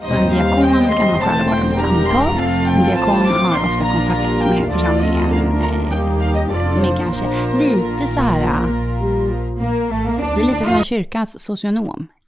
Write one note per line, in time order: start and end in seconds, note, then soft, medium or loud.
0.02 1.16 D#2 medium
0.02 1.16 D#2 soft
0.02 1.15 G3 soft
0.02 1.15 C4 soft
0.02 0.57 D#4 soft
0.02 0.57 C5 soft
0.02 0.31 D#5 medium
0.34 0.62 F5 medium
0.61 1.78 C4 soft
0.61 1.19 D#5 soft
0.61 0.91 G5 medium
0.91 1.19 C6 medium
1.19 2.34 E1 soft
1.19 2.34 E2 soft
1.19 1.78 A3 soft
1.19 1.77 C4 soft
1.19 1.77 C5 soft
1.19 1.50 A5 medium
1.51 1.79 G5 medium
1.77 2.37 G3 soft
1.77 2.37 D4 soft
1.77 2.36 G4 soft
1.77 2.36 A#4 soft
1.77 2.08 A#5 medium
2.08 2.22 C6 medium
2.24 2.37 A#5 medium
2.35 2.95 F1 soft
2.35 2.95 F2 soft
2.35 2.94 A3 soft
2.35 2.94 C4 soft
2.35 3.51 F4 soft
2.35 2.93 A4 soft
2.35 2.66 F5 medium
2.67 2.96 G5 medium
2.95 3.53 A1 soft
2.95 3.53 A2 soft
2.95 3.52 F3 soft
2.95 3.53 C4 soft
2.95 3.54 C5 soft
2.95 3.25 A5 medium
3.26 3.55 D6 medium
3.53 4.69 A#1 soft
3.53 4.69 A#2 soft
3.53 4.11 F3 soft
3.53 4.72 D4 soft
3.53 4.69 F4 soft
3.53 4.71 A#4 soft
3.53 3.83 C6 medium
3.84 4.12 A#5 medium
4.13 4.72 G3 soft
4.13 4.42 A#5 medium
4.42 4.57 G5 medium
4.57 4.72 F5 soft
4.71 5.90 D2 soft
4.71 5.91 D2 soft
4.71 5.88 A3 soft
4.71 5.29 F4 soft
4.71 5.29 A4 soft
4.71 5.01 D5 soft
5.01 5.31 D#5 soft
5.30 5.89 D4 soft
5.30 5.89 F4 soft
5.30 5.90 A#4 soft
5.30 5.40 F5 soft
5.63 5.71 A#5 soft
5.90 6.50 D#2 soft
5.90 6.51 D#2 soft
5.90 6.49 G3 soft
5.90 6.51 A#3 soft
5.90 6.49 D#4 soft
5.90 6.51 G4 soft
5.90 5.99 G5 soft
6.20 6.35 F5 soft
6.35 6.41 D#5 soft
6.50 7.12 F1 soft
6.50 7.11 F2 soft
6.50 7.12 F3 soft
6.50 7.11 D4 soft
6.50 7.11 F4 soft
6.50 7.12 A4 soft
6.50 6.80 D5 soft
6.81 7.12 C5 soft
7.12 9.37 A#1 soft
7.12 9.37 A#2 soft
7.12 7.67 F3 soft
7.12 7.67 D4 soft
7.12 9.36 F4 soft
7.12 9.36 A#4 soft
7.12 7.74 C5 soft
7.74 8.03 D3 soft
7.74 9.00 A#4 soft
8.06 8.14 D#3 soft
8.38 8.68 F3 soft
8.69 8.77 A#3 soft
9.00 9.30 G3 soft
9.31 9.61 F3 soft
9.60 9.69 A#1 soft
9.60 9.89 A#3 medium
9.60 9.89 A#3 soft
9.60 9.89 A#4 soft
9.91 10.06 A1 soft
9.91 10.06 A3 soft
9.91 9.97 A3 soft
9.91 10.06 A3 soft
9.91 10.06 A4 soft
10.05 10.21 A#1 soft
10.05 10.13 A#3 soft
10.05 10.22 A#3 soft
10.05 10.23 A#4 soft
10.20 10.50 D2 soft
10.20 10.50 D4 soft
10.20 10.49 D4 medium
10.20 10.30 D4 soft
10.20 10.52 D5 soft
10.51 10.66 D2 soft
10.51 10.65 D4 medium
10.51 10.57 D4 soft
10.51 10.58 D4 soft
10.51 10.59 D5 soft
10.66 10.72 F2 soft
10.66 10.81 F4 medium
10.66 10.72 F4 soft
10.66 10.81 F4 soft
10.66 10.82 F5 soft
10.80 10.84 D#4 soft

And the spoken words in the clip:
Så en Okej. diakon kan ha själavårdande samtal. En diakon har ofta kontakt med församlingen eh, med kanske lite så här... eh, Det är lite som en kyrkans socionom,